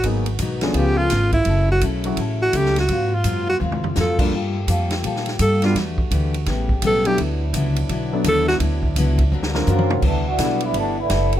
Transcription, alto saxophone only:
0, 0, Header, 1, 2, 480
1, 0, Start_track
1, 0, Tempo, 356930
1, 59, Time_signature, 4, 2, 24, 8
1, 15325, End_track
2, 0, Start_track
2, 0, Title_t, "Alto saxophone"
2, 0, Program_c, 0, 65
2, 873, Note_on_c, 0, 62, 65
2, 1043, Note_on_c, 0, 67, 86
2, 1063, Note_off_c, 0, 62, 0
2, 1317, Note_on_c, 0, 65, 95
2, 1337, Note_off_c, 0, 67, 0
2, 1788, Note_off_c, 0, 65, 0
2, 1797, Note_on_c, 0, 64, 83
2, 2246, Note_off_c, 0, 64, 0
2, 2310, Note_on_c, 0, 66, 81
2, 2460, Note_off_c, 0, 66, 0
2, 3260, Note_on_c, 0, 66, 85
2, 3459, Note_on_c, 0, 67, 87
2, 3479, Note_off_c, 0, 66, 0
2, 3743, Note_off_c, 0, 67, 0
2, 3766, Note_on_c, 0, 66, 75
2, 4231, Note_on_c, 0, 65, 76
2, 4251, Note_off_c, 0, 66, 0
2, 4691, Note_off_c, 0, 65, 0
2, 4699, Note_on_c, 0, 66, 78
2, 4799, Note_off_c, 0, 66, 0
2, 5388, Note_on_c, 0, 69, 80
2, 5647, Note_off_c, 0, 69, 0
2, 5658, Note_on_c, 0, 66, 41
2, 5741, Note_off_c, 0, 66, 0
2, 7280, Note_on_c, 0, 69, 93
2, 7552, Note_off_c, 0, 69, 0
2, 7600, Note_on_c, 0, 65, 64
2, 7744, Note_off_c, 0, 65, 0
2, 9233, Note_on_c, 0, 69, 101
2, 9501, Note_on_c, 0, 67, 91
2, 9521, Note_off_c, 0, 69, 0
2, 9665, Note_off_c, 0, 67, 0
2, 11145, Note_on_c, 0, 69, 104
2, 11405, Note_off_c, 0, 69, 0
2, 11412, Note_on_c, 0, 66, 90
2, 11513, Note_off_c, 0, 66, 0
2, 15325, End_track
0, 0, End_of_file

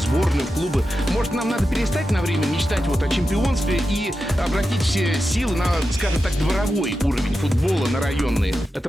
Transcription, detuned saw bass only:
0, 0, Header, 1, 2, 480
1, 0, Start_track
1, 0, Key_signature, -2, "minor"
1, 0, Tempo, 338983
1, 1041, Time_signature, 4, 2, 24, 8
1, 12254, End_track
2, 0, Start_track
2, 0, Title_t, "Detuned saw bass"
2, 0, Program_c, 0, 39
2, 82, Note_on_c, 0, 38, 101
2, 542, Note_off_c, 0, 38, 0
2, 1042, Note_on_c, 0, 31, 101
2, 1742, Note_off_c, 0, 31, 0
2, 2722, Note_on_c, 0, 43, 97
2, 3903, Note_off_c, 0, 43, 0
2, 4882, Note_on_c, 0, 31, 100
2, 5582, Note_off_c, 0, 31, 0
2, 6561, Note_on_c, 0, 43, 95
2, 7742, Note_off_c, 0, 43, 0
2, 7761, Note_on_c, 0, 34, 96
2, 8702, Note_off_c, 0, 34, 0
2, 8721, Note_on_c, 0, 31, 98
2, 9422, Note_off_c, 0, 31, 0
2, 10402, Note_on_c, 0, 43, 98
2, 11582, Note_off_c, 0, 43, 0
2, 12254, End_track
0, 0, End_of_file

